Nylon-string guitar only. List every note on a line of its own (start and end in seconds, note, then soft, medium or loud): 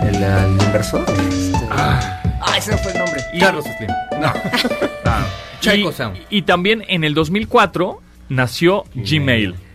0.14 0.31 F#5 medium
0.37 0.55 D5 medium
0.61 0.94 E5 medium
0.95 1.04 D5 medium
1.08 1.52 D5 medium
1.54 1.72 A5 loud
1.78 2.68 F#5 medium
2.72 2.89 E5 medium
2.95 3.39 E5 medium
3.42 3.59 A5 medium
3.65 3.83 E5 medium
3.88 4.06 F#5 medium
4.11 4.29 D5 medium
4.35 4.68 E5 medium
4.70 4.79 D5 medium
4.82 5.04 D5 medium
5.06 6.66 D5 medium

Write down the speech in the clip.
El, el, el inversor. Este... Ah, ese fue el nombre. Y- Carlos Slim. No. Ah, Chaco y, Sound. y también en el 2004 nació Gmail.